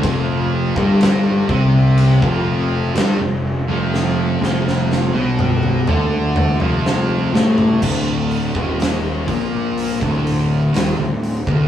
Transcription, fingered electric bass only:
\new Staff \with { instrumentName = "Fingered electric bass" } { \clef bass \time 4/4 \key f \lydian \tempo 4 = 62 f,,8. g,,8. c,8. f,,8. g,,16 f,,8 f,,16~ | f,,8 f,,8. b,,8. d,8. f,,8. a,,8 | d,,8. ees,,8. bes,,8. d,,8. ees,,16 d,,8 d,,16 | }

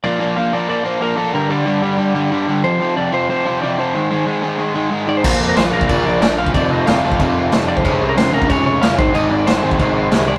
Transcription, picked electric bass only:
\new Staff \with { instrumentName = "Picked electric bass" } { \clef bass \time 4/4 \key bes \major \tempo 4 = 185 r1 | r1 | r1 | r1 |
bes,,8 f,8 bes,,8 bes,,8 bes,,8 bes,,8 bes,,4 | f,,8 f,,8 f,,8 f,,8 f,,4 f,,4 | f,,8 c,8 f,,8 f,,8 f,,8 f,,8 f,,8 aes,,8 | aes,,8 aes,,8 aes,,8 aes,,8 aes,,4 c,4 | }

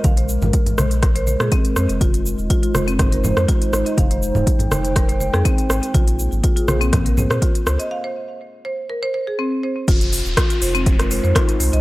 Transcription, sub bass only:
\new Staff \with { instrumentName = "Sub bass" } { \clef bass \time 4/4 \key f \minor \tempo 4 = 122 bes,,8. aes,,16 r8 bes,,4~ bes,,16 bes,16 r8 f,16 f,,16 | f,,8. ees,,16 r8 f,,4~ f,,16 f,16 r8 aes,,16 r16 | f,,8. ees,,16 r8 f,,4~ f,,16 f,16 r8 aes,,16 r16 | bes,,8. aes,,16 r8 bes,,4~ bes,,16 bes,16 r8 des,16 r16 |
r1 | f,,8. ees,,16 r8 f,,4~ f,,16 f,16 r8 c,16 c,16 | }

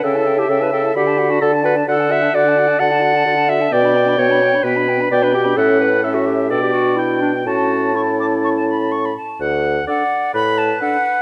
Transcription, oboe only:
\new Staff \with { instrumentName = "Oboe" } { \time 4/4 \key d \major \tempo 4 = 129 e''2 b''4 a''4 | fis''4 fis''4 a''4. r8 | g''2 b''4 g''4 | fis''4 e''4 d''4 g''4 |
a''2.~ a''8 r8 | fis''4 d''4 b'2 | }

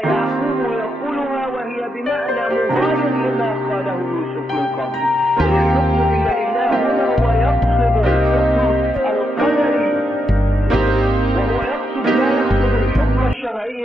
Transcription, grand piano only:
\new Staff \with { instrumentName = "Grand piano" } { \time 6/8 \key ees \major \tempo 4. = 45 << { r2 r16 d''16 c''16 g'16~ | g'16 r4. r16 g''8 bes''8 | r2. | r2. |
r2. | } \\ { <ees bes c' f' g'>2. | <c bes d' ees' ges' g'>2. | <bes c' f' g'>4 r8 <bes c' f' g'>4 r8 | <bes c' ees' g'>4 r8 <bes d' ees' bes'>4 r8 |
<bes c' ees' g'>4 r8 <bes ces' c' ees' g'>4 r8 | } >> }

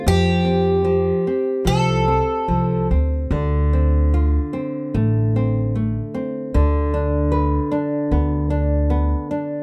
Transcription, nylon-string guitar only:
\new Staff \with { instrumentName = "Nylon-string guitar" } { \time 4/4 \key f \major \tempo 4 = 75 f8 c'8 f8 c'8 f8 c'8 f8 c'8 | d8 c'8 f'8 c'8 a8 c'8 a8 c'8 | d8 d'8 b'8 d'8 b8 d'8 b8 d'8 | }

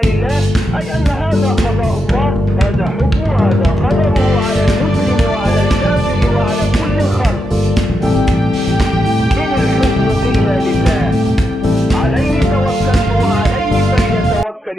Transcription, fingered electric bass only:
\new Staff \with { instrumentName = "Fingered electric bass" } { \clef bass \time 4/4 \key g \dorian \tempo 4 = 116 g,,8 g,,8 r16 bes,,16 r16 d,16 r16 g,,16 g,8 g,,8 fis,,8 | g,,8 g,,8 r16 bes,,16 r16 d,16 r16 g,,16 g,8 g,,8 g,,8 | g,,8 r16 g,,16 r16 g,,16 g,8 r8 g,,8 r16 bes,,16 f,,16 fis,,16 | g,,8 r16 g,,16 r16 g,,16 g,8 r8 g,,8 r16 bes,,16 a,,16 aes,,16 |
a,,8 r16 a,,16 r16 a,,16 a,8 r8 a,,8 r16 c,16 g,,16 aes,,16 | a,,8 r16 a,,16 r16 a,,16 a,8 r8 a,,8 r16 c,16 f,,16 fis,,16 | g,,8 r16 g,,16 r16 g,,16 g,8 r8 g,,8 r16 bes,,16 f,,16 fis,,16 | }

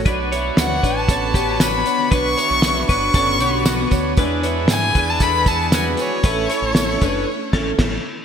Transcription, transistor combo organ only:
\new Staff \with { instrumentName = "Transistor combo organ" } { \time 4/4 \key b \minor \tempo 4 = 116 <d' fis' b' cis''>1~ | <d' fis' b' cis''>1 | <d' e' gis' b'>1 | <cis' e' a' cis''>2 r2 | }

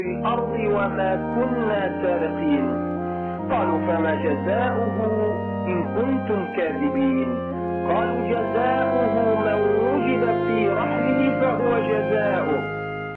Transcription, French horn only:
\new Staff \with { instrumentName = "French horn" } { \time 4/4 \key ees \major \tempo 4 = 73 bes4 ees'4 d'4. f'8 | ees'4 c'4 bes4. r8 | c'4 f'4 e'4. g'8 | f'4 d'4 c'4. r8 | }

